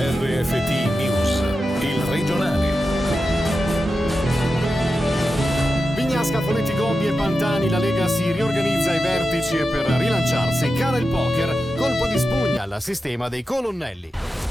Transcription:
Already playing: clean electric guitar E2 B2, felt piano E2 B2 E3 G#3
0.10 clean electric guitar E3 G#3 B3 G#4, felt piano G#3
0.30 felt piano E3
0.47 clean electric guitar E3 G#3 B3 G#4, felt piano G#3, violin E5
0.67 felt piano E3
0.84 clean electric guitar G2 D3 G3 B3 D4 G4, felt piano G2, violin D5
1.03 felt piano G3
1.22 clean electric guitar G3 B3 D4 G4, felt piano B3
1.42 felt piano G3
1.59 clean electric guitar G3 B3 D4 G4, felt piano B3, violin B4
1.78 felt piano G3
1.97 clean electric guitar G2 D3 G3 B3 D4 G4, felt piano D3
2.16 felt piano G3
2.35 clean electric guitar G3 B3 D4 G4, felt piano B3
2.39 violin D5
2.54 felt piano G3
2.72 clean electric guitar G3 B3 D4 G4, felt piano B3
2.91 felt piano G3
3.09 felt piano E2, clean electric guitar E2 B2 E3 G#3 B3 G#4
3.14 violin E5
3.29 felt piano E3
3.47 clean electric guitar E3 G#3 B3 G#4, felt piano G#3
3.51 violin D5
3.66 felt piano E3
3.85 clean electric guitar E3 G#3 B3 G#4, felt piano G#3, violin C#5
4.05 felt piano E3
4.23 clean electric guitar E2 B2 E3 G#3 B3 G#4, felt piano B2, violin B4
4.42 felt piano E3
4.60 clean electric guitar E3 G#3 B3 G#4, felt piano G#3, violin E5
4.81 felt piano E3
4.98 clean electric guitar E3 G#3 B3 G#4, felt piano G#3, violin D5
5.19 felt piano E3
5.36 felt piano C#2, clean electric guitar C#3 E3 G#3 C#4 E4, violin E5
5.57 felt piano C#3
5.73 felt piano E3, clean electric guitar G#3 C#4 E4
5.94 felt piano C#3
6.11 clean electric guitar E3 G#3 C#4 E4, felt piano E3, violin B4
6.32 felt piano C#3
6.49 felt piano G#2, clean electric guitar C#3 E3 G#3 C#4 E4, violin C#5
6.69 felt piano C#3
6.86 clean electric guitar E3 G#3 C#4 E4, felt piano E3
7.07 felt piano C#3
7.18 violin E5
7.24 felt piano E3, clean electric guitar G#3 E4, violin D5
7.44 felt piano C#3
7.63 felt piano A1 A2, violin C#5
8.00 felt piano E3
8.37 felt piano C#3, violin E5
8.75 felt piano E4
9.13 felt piano A4
9.50 felt piano E4, violin D5
9.88 felt piano E1 E2, violin E5
10.26 felt piano E3
10.63 felt piano C#4, violin B4
11.01 felt piano E4, violin C#5
11.38 felt piano A4
11.77 felt piano E4, violin E5
12.14 felt piano B1 B2, violin D5
12.52 felt piano F#3

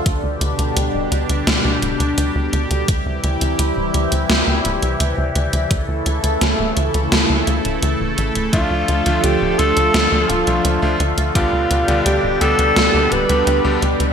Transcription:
Already playing: analog synth pad D3
0.06 analog synth bass D2, analog synth pad B2 G3 D4 G4, kick, closed hi-hat
0.23 analog synth bass D2
0.41 analog synth bass D2, closed hi-hat
0.59 analog synth bass D2, closed hi-hat
0.76 analog synth bass D2, closed hi-hat
0.94 analog synth bass D1
1.12 analog synth bass D2, closed hi-hat
1.29 analog synth bass D2, closed hi-hat
1.47 analog synth bass D2, snare, closed hi-hat
1.65 analog synth bass D2
1.82 analog synth bass D1, closed hi-hat
2.00 analog synth bass D2, closed hi-hat
2.18 analog synth bass D2, closed hi-hat
2.35 analog synth bass D2
2.53 analog synth bass D2, closed hi-hat
2.71 analog synth bass D2, closed hi-hat
2.88 analog synth bass D2, analog synth pad C3 E3 E4, kick, closed hi-hat
3.06 analog synth bass D2
3.24 analog synth bass D2, closed hi-hat
3.41 analog synth bass D2, closed hi-hat
3.59 analog synth bass D2, closed hi-hat
3.77 analog synth bass D1
3.94 analog synth bass D2, closed hi-hat
4.12 analog synth bass D2, closed hi-hat
4.30 analog synth bass D2, snare, closed hi-hat
4.47 analog synth bass D2
4.65 analog synth bass D1, closed hi-hat
4.82 analog synth bass C2, closed hi-hat
5.00 analog synth bass D2, closed hi-hat
5.18 analog synth bass D2
5.35 analog synth bass D2, closed hi-hat
5.53 analog synth bass D2, closed hi-hat
5.71 analog synth bass D2, analog synth pad C#3 A3 E4 A4, kick, closed hi-hat
5.88 analog synth bass D2
6.06 analog synth bass D2, closed hi-hat
6.24 analog synth bass D2, closed hi-hat
6.41 analog synth bass D2, snare, closed hi-hat
6.59 analog synth bass D1
6.77 analog synth bass D2, closed hi-hat
6.94 analog synth bass D2, closed hi-hat
7.12 analog synth bass D2, snare, closed hi-hat
7.30 analog synth bass D2
7.47 analog synth bass D2, closed hi-hat
7.65 analog synth bass D1, closed hi-hat
7.83 analog synth bass D2, closed hi-hat
8.00 analog synth bass D1
8.18 analog synth bass A1, closed hi-hat
8.35 analog synth bass D1, closed hi-hat
8.53 analog synth bass D2, analog synth pad D3 F3 F4, electric grand piano F3 A3 D4 F4, alto saxophone F4, kick, closed hi-hat
8.71 analog synth bass D2
8.88 analog synth bass D2, closed hi-hat
9.06 analog synth bass D2, electric grand piano F3 A3 D4 F4, closed hi-hat
9.23 analog synth bass D2, alto saxophone G4, closed hi-hat
9.41 analog synth bass D1
9.58 analog synth bass D2, electric grand piano F3 A3 D4 F4, alto saxophone A4, closed hi-hat
9.77 analog synth bass D2, closed hi-hat
9.94 analog synth bass D2, snare, closed hi-hat
10.12 analog synth bass D2, electric grand piano F3 A3 D4 F4
10.29 analog synth bass D1, alto saxophone F4, closed hi-hat
10.47 analog synth bass C2, electric grand piano F3 A3 D4 F4, closed hi-hat
10.65 analog synth bass D2, closed hi-hat
10.82 analog synth bass D2, electric grand piano F3 A3 D4 F4
11.00 analog synth bass D2, closed hi-hat
11.18 analog synth bass D2, closed hi-hat
11.35 analog synth bass D2, analog synth pad B2 G3 D4 G4, electric grand piano D3 G3 B3 D4 G4, alto saxophone F4, kick, closed hi-hat
11.53 analog synth bass D2
11.71 analog synth bass D2, closed hi-hat
11.88 analog synth bass D2, electric grand piano D3 G3 B3 D4 G4, closed hi-hat
12.06 analog synth bass D2, alto saxophone G4, closed hi-hat
12.24 analog synth bass D1
12.41 analog synth bass D2, electric grand piano D3 G3 B3 D4 G4, alto saxophone A4, closed hi-hat
12.59 analog synth bass D2, closed hi-hat
12.76 analog synth bass D2, snare, closed hi-hat
12.94 analog synth bass D2, electric grand piano D3 G3 B3 D4 G4
13.12 analog synth bass D1, alto saxophone B4, closed hi-hat
13.29 analog synth bass D2, electric grand piano D3 G3 B3 D4 G4, closed hi-hat
13.47 analog synth bass D2, closed hi-hat
13.65 analog synth bass D2, electric grand piano D3 G3 B3 D4 G4
13.82 analog synth bass D2, closed hi-hat
14.00 analog synth bass D2, closed hi-hat

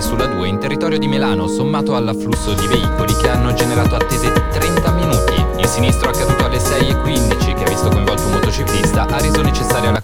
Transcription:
Already playing: fm bass D#1, analog synth pad B3 F#4 C#5, kora D#4 F#4 G#4 D#5
0.03 djembe bass, shaker
0.19 kora G#4, muted conga, shaker
0.29 analog synth pad G#3 D#4 A#4
2.32 fm bass D#1, analog synth pad D#4 A#4 D#5, kora D#4, kick, cross-stick, crash, impact, shaker
2.48 mid tom, shaker
2.58 kora G#4, open hi-hat, muted conga, shaker
2.73 fm bass D#1, cross-stick, high conga, shaker
2.83 kora D#4, kick, shaker
2.98 kora D#5, muted conga, low conga, shaker
3.08 fm bass A#1, open hi-hat, low conga, shaker
3.24 kora G#4, cross-stick, shaker
3.34 kora F#4, kick, muted conga, high conga, shaker
3.50 fm bass D#1, low conga, shaker
3.59 kora D#4, cross-stick, open hi-hat, high conga, shaker
3.75 mid tom, high conga, shaker
3.84 kora D#5, kick, muted conga, shaker
4.00 fm bass D#1, kora D#4, cross-stick, shaker
4.10 open hi-hat, high conga, shaker
4.25 kora G#4, muted conga, shaker
4.35 fm bass D#1, kora D#4, analog synth pad F#4 C#5, kick, cross-stick, shaker
4.52 mid tom, shaker
4.62 kora G#4, open hi-hat, muted conga, shaker
4.76 fm bass D#1, cross-stick, high conga, shaker
4.87 kora D#4, kick, shaker
5.02 kora D#5, muted conga, low conga, shaker
5.12 fm bass A#1, open hi-hat, low conga, shaker
5.28 kora G#4, cross-stick, shaker
5.37 kora F#4, kick, muted conga, high conga, shaker
5.53 fm bass D#1, shaker
5.63 kora D#4, cross-stick, open hi-hat, low conga, shaker
5.78 mid tom, shaker
5.89 kora D#5, kick, muted conga, shaker
6.04 fm bass D#1, kora D#4, cross-stick, shaker
6.14 open hi-hat, high conga, shaker
6.28 kora G#4, muted conga, high conga, low conga, shaker
6.39 fm bass D#1, analog synth pad B3, kora D#4, kick, cross-stick, shaker
6.55 mid tom, shaker
6.65 kora G#4, open hi-hat, muted conga, shaker
6.80 fm bass D#1, cross-stick, high conga, shaker
6.90 kora D#4, kick, shaker
7.05 kora D#5, muted conga, low conga, shaker
7.16 fm bass A#1, open hi-hat, low conga, shaker
7.31 kora G#4, cross-stick, shaker
7.41 kora F#4, kick, muted conga, high conga, shaker
7.57 fm bass D#1, low conga, shaker
7.67 kora D#4, cross-stick, open hi-hat, high conga, shaker
7.82 mid tom, high conga, shaker
7.92 kora D#5, kick, muted conga, shaker
8.07 fm bass D#1, kora D#4, cross-stick, shaker
8.18 open hi-hat, high conga, shaker
8.32 kora G#4, muted conga, shaker
8.43 fm bass D#1, analog synth pad G#3 D#4 A#4, kora D#4, kick, cross-stick, shaker
8.58 mid tom, shaker
8.68 kora G#4, open hi-hat, muted conga, shaker
8.83 fm bass D#1, cross-stick, high conga, shaker
8.94 kora D#4, kick, shaker
9.09 kora D#5, muted conga, low conga, shaker
9.19 fm bass A#1, open hi-hat, low conga, shaker
9.34 kora G#4, cross-stick, shaker
9.44 kora F#4, kick, muted conga, high conga, shaker
9.59 fm bass D#1, shaker
9.70 kora D#4, cross-stick, open hi-hat, low conga, shaker
9.85 mid tom, shaker

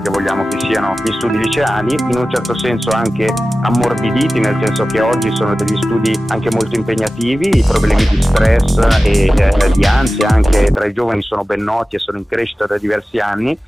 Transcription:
Already playing: grand piano F2 G#3 D#4 G4, ambient pad F3 G#3 D#4
0.06 closed hi-hat
0.14 ambient pad C3 G3 E4, grand piano C4 E4 G4, closed hi-hat
0.29 closed hi-hat
0.52 closed hi-hat
0.60 closed hi-hat
0.75 closed hi-hat
0.98 closed hi-hat
1.07 closed hi-hat
1.21 closed hi-hat
1.30 synth pluck E4
1.44 synth pluck E4, closed hi-hat
1.53 closed hi-hat
1.67 closed hi-hat
1.90 closed hi-hat
1.99 synth pluck C4, closed hi-hat
2.13 closed hi-hat
2.36 closed hi-hat
2.45 closed hi-hat
2.59 closed hi-hat
2.82 closed hi-hat
2.91 closed hi-hat
3.06 closed hi-hat
3.28 synth pluck A#3, closed hi-hat
3.37 synth pluck A#3, closed hi-hat
3.52 closed hi-hat
3.75 closed hi-hat
3.83 grand piano C4 E4 G4, closed hi-hat
3.98 closed hi-hat
4.21 closed hi-hat
4.30 closed hi-hat
4.44 closed hi-hat
4.67 closed hi-hat
4.76 closed hi-hat
4.90 closed hi-hat
4.99 synth pluck E4
5.13 synth pluck E4, closed hi-hat
5.22 closed hi-hat
5.36 closed hi-hat
5.59 closed hi-hat
5.68 closed hi-hat
5.82 synth pluck E4, closed hi-hat
6.06 closed hi-hat
6.14 closed hi-hat
6.29 closed hi-hat
6.52 closed hi-hat
6.61 closed hi-hat
6.75 closed hi-hat
6.98 closed hi-hat
7.07 closed hi-hat
7.21 closed hi-hat
7.44 closed hi-hat
7.53 fm bass F1, ambient pad G#3 D#4 F4, kick, closed hi-hat, crash
7.67 closed hi-hat
7.76 open hi-hat, high woodblock
7.90 wobble bass F1, closed hi-hat
7.99 kick, clap, closed hi-hat
8.13 fm bass F1
8.22 open hi-hat
8.36 fm bass F1, closed hi-hat, high woodblock
8.45 kick, closed hi-hat
8.60 closed hi-hat
8.68 open hi-hat
8.83 wobble bass F1, closed hi-hat
8.91 fm bass F1, kick, clap, closed hi-hat
9.06 closed hi-hat
9.14 open hi-hat
9.29 wobble bass F1
9.37 kick, closed hi-hat
9.52 wobble bass F1, closed hi-hat
9.61 open hi-hat, high woodblock
9.75 fm bass F1, closed hi-hat
9.84 kick, clap, closed hi-hat
10.07 open hi-hat
10.21 closed hi-hat, high woodblock
10.30 kick, closed hi-hat
10.44 wobble bass F1, closed hi-hat
10.53 open hi-hat
10.67 fm bass F1, closed hi-hat

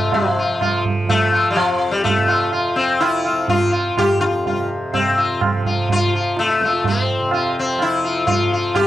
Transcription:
Already playing: tanpura F2 C3 F3, sitar A3 F4
0.12 sitar F3, tabla tin, tabla ge
0.39 sitar F4
0.46 tanpura F3
0.61 sitar F4, tabla na, tabla ge
0.85 tabla ge
1.04 tanpura F3
1.09 sitar A3, tabla tin, tabla ge
1.32 sitar F4, tabla na
1.51 sitar G3
1.56 sitar F3, tabla na
1.61 tanpura F2
1.91 sitar G3
2.04 sitar A3, tabla tin, tabla ge
2.16 tanpura C3
2.28 sitar F4, tabla na
2.52 sitar F4, tabla na
2.74 tanpura F3, sitar C4 F4
3.00 sitar E4 F4, tabla na
3.24 sitar F4, tabla na
3.31 tanpura F3
3.48 sitar F4, tabla tin, tabla ge
3.72 sitar F4, tabla na
3.88 tanpura F2
3.98 sitar F4 G4, tabla na, tabla ge
4.21 sitar F4, tabla te
4.46 tanpura C3, sitar F4, tabla tin, tabla ge
4.93 tanpura C3, sitar C4, tabla tin, tabla ge
5.18 sitar F4
5.41 tabla na, tabla ge
5.50 tanpura F3
5.65 sitar F4, tabla ge
5.89 sitar F4, tabla tin, tabla ge
6.08 tanpura F3
6.15 sitar F4
6.37 sitar A3, tabla te
6.48 tabla te
6.61 tanpura F2, sitar F4, tabla ke
6.73 tabla te
6.84 sitar C4, tabla tin, tabla ge
7.20 tanpura C3
7.31 sitar F4, tabla na
7.59 sitar C4
7.77 tanpura F3, tabla na
7.82 sitar E4
8.04 sitar F4
8.27 sitar F4, tabla tin, tabla ge
8.34 tanpura F3
8.53 sitar F4
8.75 sitar G4, tabla na, tabla ge

